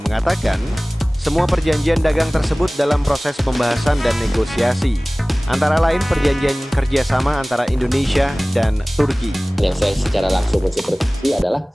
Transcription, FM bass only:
X:1
M:4/4
L:1/16
Q:"Swing 16ths" 1/4=126
K:F#m
V:1 name="FM bass" clef=bass
z2 A,,, z3 A,,,2 E,,,3 C,,3 A,,,2 | z2 A,,, z4 z C,,2 z2 A,,, z2 A,,, | z2 F,,, z3 F,,2 E,,,3 A,,,3 F,,2 | z2 F,,, z4 z E,,,3 A,,,2 z3 |
z2 F,,, z3 F,,2 E,,,3 A,,,3 F,,2 | z2 F,,, z12 z |]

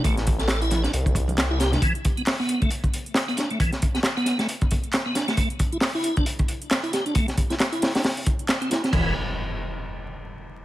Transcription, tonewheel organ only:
X:1
M:4/4
L:1/16
Q:"Swing 16ths" 1/4=135
K:Ador
V:1 name="Tonewheel organ"
A, z2 A2 E2 D z4 z E G D | E, z2 B, z B,2 A, z4 z B, D A, | E, z2 B, z B,2 A, z4 z B, D A, | A, z2 E z E2 D z4 z E G D |
A, z2 E z E2 D z4 z C E C | E,2 z12 z2 |]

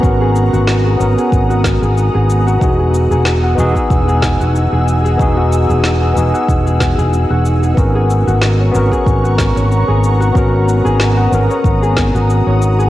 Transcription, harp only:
X:1
M:4/4
L:1/16
Q:"Swing 16ths" 1/4=93
K:G#m
V:1 name="Harp"
z G z F z G z G z F z G z G z F | z G z G z F z G z G z F z G z G | z F z G z G z F z G z G z F z G | z G z F z c z G z F z c z G z F |
z c z G z F z c z G z F z c z G |]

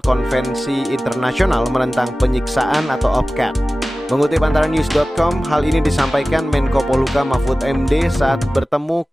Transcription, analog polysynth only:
X:1
M:4/4
L:1/8
Q:1/4=111
K:Gm
V:1 name="Analog polysynth"
[B,DGB]8- | [B,DGB]8 | [A,CFA]8 | [B,CFB]8 |]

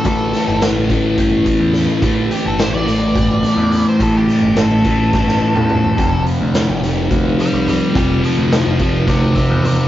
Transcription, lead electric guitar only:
X:1
M:7/8
L:1/16
Q:1/4=106
K:Am
V:1 name="Lead electric guitar"
A4 z8 z2 | z2 G A c d8 c | A G3 A8- A2- | A2 z8 [dg]2 [dg]2 |
[dg]2 [cf]2 [cf]2 [cf]2 [ce]2 [ce]2 [ce]2 |]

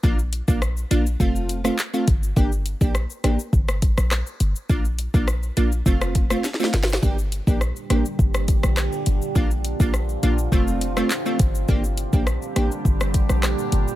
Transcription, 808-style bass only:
X:1
M:4/4
L:1/16
Q:1/4=103
K:Gm
V:1 name="808-style bass" clef=bass
B,,,3 B,,,3 B,,,2 F,,,4 z2 G,,,2 | G,,,3 B,,,2 z A,,, z G,,,3 B,,,2 z G,,, z | B,,,3 B,,,3 B,,,2 F,,,4 z2 G,,,2 | G,,,3 B,,,2 z A,,, z G,,,3 B,,,2 z G,,, z |
B,,,3 B,,,3 B,,,2 F,,,4 z2 G,,,2 | G,,,3 B,,,2 z A,,, z G,,,3 B,,,2 z G,,, z |]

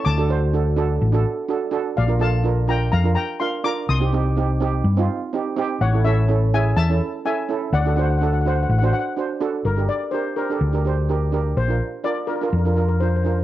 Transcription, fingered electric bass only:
X:1
M:4/4
L:1/8
Q:1/4=125
K:Bb
V:1 name="Fingered electric bass" clef=bass
D,,4 A,,, z3 | B,,,4 F,, z3 | C,,4 G,, z3 | A,,,4 =E,, z3 |
D,,4 A,,, z3 | G,,, z3 D,,4 | B,,, z3 F,,4 |]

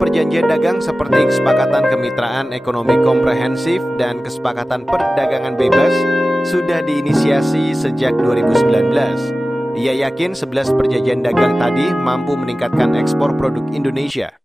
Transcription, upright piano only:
X:1
M:4/4
L:1/16
Q:"Swing 16ths" 1/4=85
K:Cm
V:1 name="Upright piano"
z2 B4 c2 e e c2 z4 | B8- B z6 z | c8- c z6 z | B8- B z6 z |
A12 z4 |]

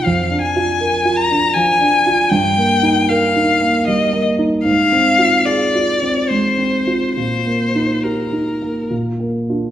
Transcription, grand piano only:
X:1
M:3/4
L:1/8
Q:1/4=76
K:Eb
V:1 name="Grand piano"
(3F,, D F (3B F D (3F, D F | (3G,, B, E (3B E B, (3G, B, E | (3A,, C F (3A F C (3A, C F | (3B,, B, E (3G E B, (3B,, B, [DF] |]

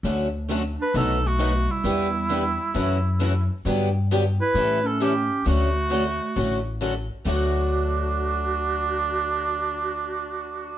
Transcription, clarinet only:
X:1
M:4/4
L:1/8
Q:"Swing" 1/4=133
K:D
V:1 name="Clarinet"
z3 D ^D A,2 G,- | G,4 z4 | z3 E2 C C2 | A,6 z2 |
F8- | F8 |]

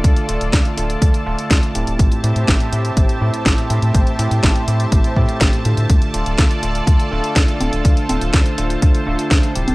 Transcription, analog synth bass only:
X:1
M:4/4
L:1/16
Q:1/4=123
K:Dm
V:1 name="Analog synth bass" clef=bass
D,, z D,,, D,,, D,, z D,,,2 D,, z D,,, z D,, z D,,, D,,, | A,,, z A,, A,, A,,, z A,,2 A,,, z A,, z A,,, z A,, A,, | A,,, z A,, A,, A,,, z A,,2 A,,, z A,, z A,,, z A,, A,, | D,, z D,,, D,,, D,, z D,,,2 D,, z D,,, z D,, z D,,, D,,, |
D,, z D,,, D,,, D,, z D,,,2 D,, z D,,, z D,, z D,,, D,,, |]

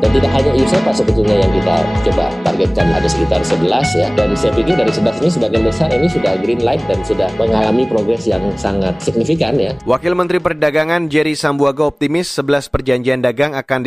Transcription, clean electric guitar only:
X:1
M:4/4
L:1/16
Q:"Swing 16ths" 1/4=87
K:F#dor
V:1 name="Clean electric guitar"
z16 | g4 z2 f z e3 f e2 z2 | e2 f3 z6 z g2 z2 | z16 |
z16 |]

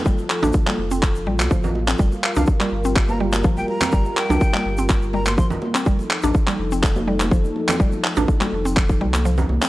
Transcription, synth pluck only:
X:1
M:4/4
L:1/16
Q:1/4=124
K:Fmix
V:1 name="Synth pluck" clef=bass
G, z2 D z G, z C z2 G, z F, z2 C | G, z2 D z G, z C z2 G, z F, z2 C | G, z2 D z G, z C z2 G, z F, z2 C | G, z2 D z G, z C z2 G, z F, z2 C |
G, z2 D z G, z C z2 G, z F, z2 C |]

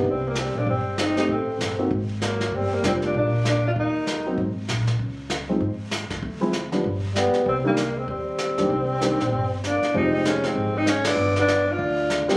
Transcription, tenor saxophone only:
X:1
M:4/4
L:1/8
Q:"Swing" 1/4=194
K:Cm
V:1 name="Tenor saxophone"
C B, C D C2 E E | C4 z2 B,2 | C B, C D D2 D F | E4 z4 |
z8 | z6 =B,2 | C B,2 C C4- | C6 D2 |
[K:Fm] E E D C2 E D =D- | =D D2 F4 z |]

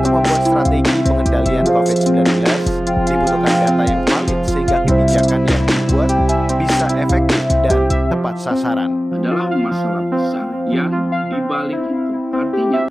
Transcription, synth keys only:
X:1
M:4/4
L:1/8
Q:1/4=149
K:Fm
V:1 name="Synth keys"
[CG=e]2 =E3 C G e | F,2 C3 F, F f | F,2 C3 F, F f | C2 =E3 C G =e |
C2 =E3 C G =e | F,2 C3 F, F f | F,2 C3 F, F f | C2 =E3 C G =e |]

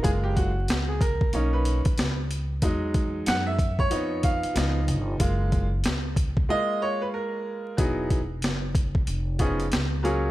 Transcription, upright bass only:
X:1
M:4/4
L:1/16
Q:"Swing 16ths" 1/4=93
K:F#
V:1 name="Upright bass" clef=bass
F,,,4 C,,4 B,,,3 z C,,4 | =E,,4 F,,4 ^E,,3 z C,,2 =G,,,2 | F,,,4 C,,4 z8 | =E,,,4 F,,,4 ^E,,,4 C,,4 |]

